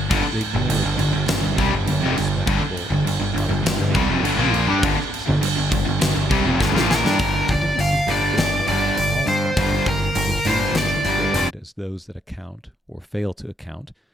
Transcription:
0.10 G1 G2 D3, kick, crash
0.24 muted overdriven electric guitar stroke
0.41 crash
0.55 G1 G2 D3
0.69 G1 G2 D3, crash
0.83 G1 G2 D3
0.98 G1 G2 D3, crash
1.13 G1 G2 D3
1.28 G1 G2 D3, snare, crash
1.43 G1 G2 D3
1.57 C2 C3 G3, kick, crash
1.73 G1 G2 D3
1.87 G1 G2 D3, crash
2.02 F1 F2 C3
2.17 G1 G2 D3, crash
2.47 G1 G2 D3, kick, crash
2.62 muted overdriven electric guitar stroke, muted picked electric bass stroke
2.77 crash
2.90 G1 G2 D3
3.05 G1 G2 D3, crash
3.20 G1 G2 D3
3.34 G1 G2 D3, crash
3.48 G1 G2 D3
3.63 G1 G2 D3, snare, crash
3.78 G1 G2 D3
3.83 G2
3.94 C2 C3 G3, kick, crash
4.09 F1 F2 C3
4.22 G1 G2 D3, crash
4.37 A#1 A#2 F3 A#3
4.54 crash
4.66 G2 G3 D4
4.82 G1 G2 D3, kick, crash
4.97 muted overdriven electric guitar stroke, muted picked electric bass stroke
5.14 crash
5.26 G1 G2 D3
5.41 G1 G2 D3, crash
5.56 G1 G2 D3
5.70 G1 G2 D3, kick, crash
5.85 G1 G2 D3
6.00 G1 G2 D3, snare, crash
6.15 G1 G2 D3
6.30 C2 C3 G3, kick, crash
6.44 F1 F2 C3
6.59 G1 G2 D3, kick, snare
6.74 A#1 A#2 F3 A#3, snare
6.91 A#4, snare
7.03 G2 G3 D4, snare
7.18 G1 G2 D3 G3, kick, open hi-hat
7.47 G1 G2 D3 D5, kick, open hi-hat
7.77 G1 G2 D3 F5, open hi-hat
8.07 G1 G2 D3 G3 D5, open hi-hat
8.38 G1 G2 D3, snare, open hi-hat
8.67 G1 G2 D3 G3 D5, open hi-hat
8.97 G1 G2 D3, open hi-hat
9.27 G2 D3 C5, open hi-hat
9.57 G1 G2 D3 G3, kick, open hi-hat
9.86 G1 G2 D3 A#4, kick, open hi-hat
10.15 G1 G2 D3, open hi-hat
10.45 G1 G2 D3 G3 C5, open hi-hat
10.74 G1 G2 D3, snare, open hi-hat
10.78 D5
11.04 G1 G2 D3 G3, open hi-hat
11.34 F1 F2 C3 F3, open hi-hat

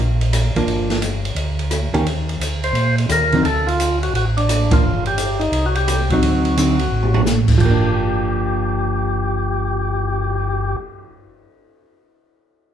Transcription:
Already playing: A#1
0.21 ride
0.33 cross-stick, hi-hat pedal, ride
0.55 A#1 F3 A#3 D4, ride
0.66 G1, ride
0.90 snare, ride
1.02 hi-hat pedal, ride
1.25 ride
1.35 D2, ride
1.59 ride
1.71 cross-stick, hi-hat pedal, ride
1.93 D2 D#3 A#3 C#4 G4, ride
2.04 D#2, ride
2.29 ride
2.40 D2, hi-hat pedal, ride
2.64 C5, ride
2.73 A#2, ride
2.98 ride
3.09 D#2 A#4, cross-stick, hi-hat pedal, ride
3.32 D3 F#3 C4 D#4, ride
3.44 D2 A4, ride
3.67 F4, ride
3.80 hi-hat pedal, ride
4.03 F#4, ride
4.13 A1 F#4, ride
4.37 D4, ride
4.49 cross-stick, hi-hat pedal, ride
4.71 F3 A#3 D4 F4, kick, ride
4.82 G1
5.05 G4, ride
5.18 hi-hat pedal, ride
5.39 D#4, ride
5.52 C2, ride
5.66 F#4
5.75 G4, ride
5.88 cross-stick, hi-hat pedal, ride
6.10 F#3 C4 D#4 F#4, kick, ride
6.22 D2, ride
6.45 ride
6.57 D3 F#3 C4 D#4, hi-hat pedal, ride
6.79 ride
6.91 A1
7.03 floor tom
7.14 floor tom
7.26 snare, hi-hat pedal
7.48 A1, kick, crash
7.58 G1 F3 G4, kick, crash
7.65 A#3
7.71 D4
7.83 cymbal swell

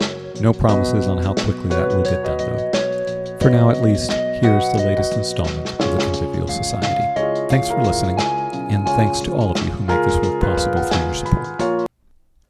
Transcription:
Already playing: F#4 A#4 C#5
0.00 F#1, snare, closed hi-hat
0.35 A#1, closed hi-hat
0.53 closed hi-hat
0.68 B1 B2 F#4 B4 D#5, kick, closed hi-hat
1.02 B1, closed hi-hat
1.22 closed hi-hat
1.37 B1, snare, closed hi-hat
1.70 B1 F#4 B4 C#5, kick, closed hi-hat
1.90 closed hi-hat
2.05 B1 C#5, kick, closed hi-hat
2.23 F#4 B4 D#5, closed hi-hat
2.39 A#1 D#5, kick, closed hi-hat
2.58 closed hi-hat
2.73 B1 C#5, snare, closed hi-hat
2.92 closed hi-hat
3.07 A#1, closed hi-hat
3.26 closed hi-hat
3.40 B1 B2 F#4 B4 C#5 D#5, kick, closed hi-hat
3.74 B1, closed hi-hat
3.95 closed hi-hat
4.09 B1 D#5, snare, closed hi-hat
4.43 B1 F#4 B4 D#5 F#5, kick, closed hi-hat
4.62 closed hi-hat
4.77 B1 D#5, kick, closed hi-hat
4.96 F#4 B4 F#5
5.11 A#1, kick, closed hi-hat
5.31 closed hi-hat
5.46 B1, snare
5.65 snare
5.79 C#2 C#3 F4 G#4 C#5, snare
5.99 snare
6.14 kick, closed hi-hat
6.33 closed hi-hat
6.47 C#2 F5, closed hi-hat
6.67 closed hi-hat
6.82 C#2 F5, snare, closed hi-hat
7.01 closed hi-hat
7.16 C#2 E4 G#4 C#5 D#5, kick, closed hi-hat
7.22 F4
7.35 closed hi-hat
7.50 C#2 F5, kick, closed hi-hat
7.69 E4 G#4 A#4
7.75 F4
7.84 C#2, kick, closed hi-hat
8.04 closed hi-hat
8.17 C#2 G#5, snare, closed hi-hat
8.38 closed hi-hat
8.52 B1 C#3, closed hi-hat
8.72 closed hi-hat
8.86 C#2 F4 G#4 C#5 G#5, kick, closed hi-hat
9.06 closed hi-hat
9.21 C#2, closed hi-hat
9.41 closed hi-hat
9.55 C#2, snare, closed hi-hat
9.88 C#2 F4 G#4 A#4, kick, closed hi-hat
10.09 snare, closed hi-hat
10.23 C#2, kick, closed hi-hat
10.41 F4 G#4 B4
10.57 B1 F5, kick, closed hi-hat
10.76 F#5, closed hi-hat
10.91 C#2 G#5, snare, closed hi-hat
11.25 G#1 B5, closed hi-hat
11.44 closed hi-hat
11.59 A#1 A#2 F4 A#4 C#5, kick, closed hi-hat
11.79 closed hi-hat

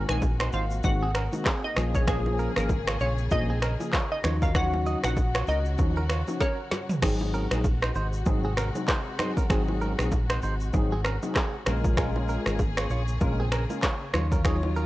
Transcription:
Already playing: C3 A#3 F#4
0.09 A#1 D#3 G#3 C4 F#4 G#5, finger snap, cross-stick, shaker
0.22 kick, high bongo, shaker
0.40 D#4 C5, finger snap, cross-stick
0.53 G#1 D#4 C5 F5, shaker
0.70 shaker
0.83 G#1 D#3 G#3 C4 F#4 F#5, kick, low conga, shaker
1.03 C4 G#4
1.15 C#4 A#4, finger snap, cross-stick, shaker
1.32 D#3 G#3 C4 F#4, low bongo, shaker
1.46 C4 G#4, finger snap, kick, cross-stick, clap, high bongo, shaker
1.64 D#5
1.76 A#1 C#3 F3 A#3 C#4 G#4, finger snap, cross-stick, low conga, shaker
1.95 C#5, kick, shaker
2.07 F3 A#3 C#4 G#4, finger snap, kick, cross-stick, low conga, shaker
2.26 low bongo
2.39 C#4 A#4, shaker
2.56 G#1 F3 A#3 C#4 G#4 A#4, finger snap, cross-stick, shaker
2.69 kick, high bongo, shaker
2.87 F4 C#5, finger snap, cross-stick
3.00 A#1 F4 C#5, shaker
3.18 shaker
3.31 A#1 F3 A#3 C#4 G#4 D#5, kick, low conga, shaker
3.50 C4 G#4
3.62 C#4 A#4, finger snap, cross-stick, shaker
3.80 F3 A#3 C#4 G#4, low bongo, shaker
3.93 F4 C#5, finger snap, kick, cross-stick, clap, high bongo, shaker
4.12 D#5
4.24 D#2 C#3 F3 F#3 C#4 D#4 F4 F#4 C#5, finger snap, cross-stick, low conga, shaker
4.42 C#4 A#4 F5, kick, shaker
4.55 F#3 C#4 D#4 F4 F#4 C#5 F#5, finger snap, kick, cross-stick, low conga, shaker
4.73 low bongo
4.86 F#4 D#5, shaker
5.03 A#1 F3 C#4 D#4 F#4 F#5, finger snap, cross-stick, low bongo, shaker
5.17 kick, high bongo, shaker
5.35 F4 C#5, finger snap, cross-stick
5.47 C#2 C#4 A#4 D#5, low bongo, shaker
5.65 shaker
5.78 D#2 F3 C#4 D#4 F#4, kick, low conga, shaker
5.97 C#4 A#4
6.09 F4 C#5, finger snap, cross-stick, shaker
6.27 F3 C#4 D#4 F#4, low bongo, shaker
6.41 C#4 A#4 C#5, kick, snare, high bongo, shaker
6.71 snare, low conga, shaker
6.89 floor tom, shaker
7.02 G#1 C3 F#3 G#3 C4 D#4 F#4 G#4, finger snap, kick, cross-stick, crash, low conga
7.21 low bongo
7.34 C#4 A#4, shaker
7.51 A#1 F#3 C4 D#4 G#4, finger snap, cross-stick, shaker
7.64 kick, high bongo, shaker
7.82 D#4 C5, finger snap, cross-stick
7.95 G#1 D#4 C5, shaker
8.13 shaker
8.26 G#1 F#3 C4 D#4 G#4, kick, low conga, shaker
8.45 C4 G#4
8.57 C#4 A#4, finger snap, cross-stick, shaker
8.75 F#3 C4 D#4 G#4, low bongo, shaker
8.88 D#4 C5, finger snap, kick, cross-stick, clap, high bongo, shaker
9.19 F#3 C4 D#4 G#4 C5, finger snap, cross-stick, low conga, shaker
9.37 C#4 A#4, kick, shaker
9.49 G#1 F#3 C4 D#4 G#4, finger snap, kick, cross-stick, low conga, shaker
9.68 low bongo
9.81 C#4 A#4, shaker
9.98 A#1 F#3 C4 D#4 G#4, finger snap, cross-stick, shaker
10.12 kick, high bongo, shaker
10.30 D#4 C5, finger snap, cross-stick
10.42 G#1 D#4 C5, shaker
10.60 shaker
10.73 G#1 F#3 C4 D#4 G#4, kick, low conga, shaker
10.92 C4 G#4
11.04 C#4 A#4, finger snap, cross-stick, shaker
11.22 F#3 C4 D#4 G#4, low bongo, shaker
11.35 C4 G#4, finger snap, kick, cross-stick, clap, high bongo, shaker
11.66 A#1 C#3 G#3 A#3 C#4 F4 G#4 A#4, finger snap, cross-stick, low conga, shaker
11.84 kick, shaker
11.97 G#3 C#4 F4 G#4 A#4, finger snap, kick, cross-stick, low conga, shaker
12.16 low bongo
12.29 C#4 A#4, shaker
12.46 G#1 G#3 C#4 F4 A#4, finger snap, cross-stick, shaker
12.59 kick, high bongo, shaker
12.77 F4 C#5, finger snap, cross-stick
12.90 A#1 F4 C#5, shaker
13.08 shaker
13.20 A#1 G#3 C#4 F4 A#4, kick, low conga, shaker
13.40 C4 G#4
13.52 C#4 A#4, finger snap, cross-stick, shaker
13.69 G#3 C#4 F4 A#4, low bongo, shaker
13.83 F4 C#5, finger snap, kick, cross-stick, clap, high bongo, shaker
14.13 D#2 F#3 D#4 F4 C#5, finger snap, cross-stick, low conga, shaker
14.32 C#4 A#4, kick, shaker
14.44 F#3 C#4 D#4 F4 G#4 C#5, finger snap, kick, cross-stick, low conga, shaker
14.63 low bongo
14.76 C#4 A#4, shaker

